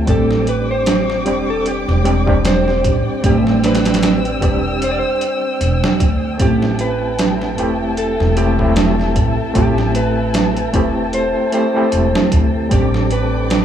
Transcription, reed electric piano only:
0.06 1.21 G3 medium
0.06 1.22 C4 medium
0.06 1.23 D4 medium
0.10 1.23 G4 loud
1.25 2.01 G3 loud
1.25 2.02 C4 medium
1.25 2.02 D4 medium
1.25 2.02 G4 loud
2.04 2.22 G3 medium
2.04 2.22 C4 medium
2.04 2.23 D4 medium
2.04 2.23 G4 loud
2.27 2.41 G3 medium
2.27 2.41 C4 medium
2.27 2.41 D4 medium
2.27 2.42 G4 loud
3.22 4.37 G3 medium
3.22 4.38 C4 medium
3.22 4.39 D4 medium
3.27 4.39 G4 loud
4.41 5.17 G3 medium
4.41 5.18 C4 medium
4.41 5.18 D4 medium
4.41 5.18 G4 loud
6.38 7.53 A3 medium
6.38 7.54 C4 medium
6.38 7.54 E4 medium
6.42 7.55 G4 loud
7.57 8.33 A3 loud
7.57 8.33 C4 medium
7.57 8.34 E4 medium
7.57 8.34 G4 loud
8.36 8.53 A3 medium
8.36 8.54 C4 medium
8.36 8.54 E4 medium
8.36 8.54 G4 loud
8.58 8.72 A3 medium
8.58 8.73 C4 medium
8.58 8.73 E4 medium
8.58 8.74 G4 medium
9.54 10.69 A3 medium
9.54 10.70 C4 medium
9.54 10.70 E4 medium
9.58 10.71 G4 medium
10.73 11.49 A3 medium
10.73 11.49 C4 medium
10.73 11.50 E4 medium
10.73 11.50 G4 loud
11.52 11.69 A3 medium
11.52 11.70 C4 medium
11.52 11.70 E4 medium
11.52 11.70 G4 loud
11.74 11.88 A3 medium
11.74 11.89 C4 medium
11.74 11.89 E4 medium
11.74 11.89 G4 medium
12.69 13.64 G3 medium
12.69 13.64 C4 medium
12.69 13.64 D4 medium
12.74 13.64 G4 medium

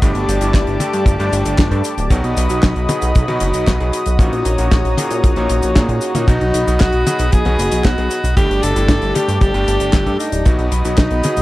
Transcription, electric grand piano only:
0.02 0.38 G2 loud
0.02 0.38 G3 medium
0.02 0.38 A3 medium
0.02 0.38 D4 medium
0.02 0.38 G4 loud
0.41 0.77 G2 medium
0.41 0.77 G3 medium
0.41 0.77 A3 medium
0.41 0.77 D4 medium
0.41 0.77 E4 medium
0.80 1.16 G2 medium
0.80 1.16 G3 medium
0.80 1.16 A3 medium
0.80 1.16 D4 medium
0.80 1.16 A4 medium
1.19 1.69 G2 medium
1.19 1.69 G3 medium
1.19 1.69 A3 medium
1.19 1.69 D4 medium
1.19 1.69 G4 loud
1.72 1.92 G2 medium
1.72 1.92 G3 medium
1.72 1.92 A3 medium
1.72 1.92 D4 medium
1.72 1.92 A4 medium
2.11 2.47 B2 medium
2.11 2.47 F#3 medium
2.11 2.47 B3 medium
2.11 2.47 D#4 medium
2.11 2.47 F#4 loud
2.50 2.86 B2 medium
2.50 2.86 F#3 medium
2.50 2.86 B3 medium
2.50 2.86 D#4 medium
2.50 2.86 F#4 medium
2.89 3.25 B2 medium
2.89 3.25 F#3 medium
2.89 3.25 B3 medium
2.89 3.25 D#4 medium
2.89 3.25 G#4 medium
3.28 3.77 B2 loud
3.28 3.77 F#3 medium
3.28 3.77 B3 medium
3.28 3.77 D#4 medium
3.28 3.77 F#4 loud
3.80 4.01 B2 medium
3.80 4.01 F#3 medium
3.80 4.01 B3 medium
3.80 4.01 D#4 medium
3.80 4.01 G#4 medium
4.20 4.56 A#2 medium
4.20 4.56 A#3 medium
4.20 4.56 C#4 medium
4.20 4.56 D#4 medium
4.20 4.56 F#4 loud
4.59 4.95 A#2 medium
4.59 4.95 A#3 medium
4.59 4.95 C#4 medium
4.59 4.95 D#4 medium
4.59 4.95 F#4 medium
4.98 5.34 A#2 medium
4.98 5.34 A#3 medium
4.98 5.34 C#4 medium
4.98 5.34 D#4 medium
4.98 5.34 G#4 medium
5.37 5.73 A#2 medium
5.37 5.73 A#3 medium
5.37 5.73 C#4 medium
5.37 5.73 D#4 medium
5.37 5.73 F#4 loud
5.76 6.12 A#2 medium
5.76 6.12 A#3 medium
5.76 6.12 C#4 medium
5.76 6.12 D#4 medium
5.76 6.12 G#4 loud
6.15 6.26 A#3 medium
6.15 6.26 C#4 medium
6.15 6.26 D#4 medium
6.15 6.26 F#4 loud
6.28 6.64 B2 medium
6.28 6.64 F#3 medium
6.28 6.64 B3 medium
6.28 6.64 D#4 medium
6.28 6.64 F#4 loud
6.67 7.03 B2 medium
6.67 7.03 F#3 medium
6.67 7.03 B3 medium
6.67 7.03 D#4 medium
6.67 7.03 F#4 medium
7.06 7.42 B2 medium
7.06 7.42 F#3 medium
7.06 7.42 B3 medium
7.06 7.42 D#4 medium
7.06 7.42 G#4 medium
7.46 7.95 B2 medium
7.46 7.95 F#3 medium
7.46 7.95 B3 medium
7.46 7.95 D#4 medium
7.46 7.95 F#4 loud
7.98 8.18 B2 medium
7.98 8.18 F#3 medium
7.98 8.18 B3 medium
7.98 8.18 D#4 medium
7.98 8.18 G#4 medium
8.37 8.73 G2 loud
8.37 8.73 G3 medium
8.37 8.73 A3 medium
8.37 8.73 D4 medium
8.37 8.73 G4 loud
8.76 9.12 G2 medium
8.76 9.12 G3 medium
8.76 9.12 A3 medium
8.76 9.12 D4 medium
8.76 9.12 E4 medium
9.15 9.51 G2 medium
9.15 9.51 G3 medium
9.15 9.51 A3 medium
9.15 9.51 D4 medium
9.15 9.51 A4 medium
9.54 10.03 G2 medium
9.54 10.03 G3 medium
9.54 10.03 A3 medium
9.54 10.03 D4 medium
9.54 10.03 G4 loud
10.06 10.27 G2 medium
10.06 10.27 G3 medium
10.06 10.27 A3 medium
10.06 10.27 D4 medium
10.06 10.27 A4 medium
10.46 10.82 B2 medium
10.46 10.82 F#3 medium
10.46 10.82 B3 medium
10.46 10.82 D#4 medium
10.46 10.82 F#4 loud
10.85 11.21 B2 medium
10.85 11.21 F#3 medium
10.85 11.21 B3 medium
10.85 11.21 D#4 medium
10.85 11.21 F#4 medium
11.24 11.42 B2 medium
11.24 11.42 F#3 medium
11.24 11.42 B3 medium
11.24 11.42 D#4 medium
11.24 11.42 G#4 medium

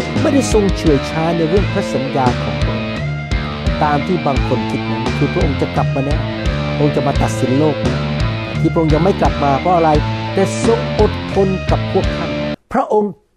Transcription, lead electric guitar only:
0.00 0.47 F5 medium
0.19 0.84 D#5 medium
0.87 1.59 D5 medium
1.57 2.11 C5 medium
2.11 2.29 A#4 medium
2.26 2.59 D5 loud
2.61 2.95 D#5 medium
2.96 3.45 F5 medium
3.65 4.01 D5 loud
4.02 4.18 F5 medium
4.17 4.35 G5 loud
4.36 4.71 A5 loud
4.71 4.90 G5 medium
4.90 5.07 A5 loud
5.07 5.42 G5 loud
5.43 5.75 F5 loud
5.76 6.40 D#5 medium
6.38 6.46 C5 medium
6.45 7.11 D5 loud
7.14 7.87 C5 medium
7.85 8.19 D5 medium
8.19 8.54 D#5 medium
8.55 9.03 F5 medium
9.25 9.57 D5 medium
9.58 9.77 F5 medium
9.76 9.94 G5 medium
9.94 10.30 A5 medium
10.28 10.94 D5 medium
11.32 12.02 D#5 medium
12.03 12.54 D5 loud

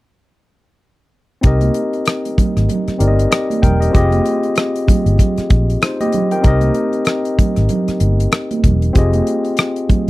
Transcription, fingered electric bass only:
1.44 1.69 C2 medium
2.39 muted fingered electric bass stroke soft
2.57 2.67 G#1 medium
2.88 muted fingered electric bass stroke soft
3.00 3.25 G1 medium
3.63 3.88 E1 medium
3.95 4.19 F1 medium
4.89 muted fingered electric bass stroke soft
5.06 5.17 G1 medium
5.38 muted fingered electric bass stroke soft
5.51 5.76 A#1 medium
6.45 6.69 C2 medium
7.39 muted fingered electric bass stroke soft
7.57 7.68 G#1 medium
7.88 muted fingered electric bass stroke soft
8.01 8.26 G1 medium
8.64 8.89 E1 medium
8.96 9.20 F1 medium
9.90 muted fingered electric bass stroke soft

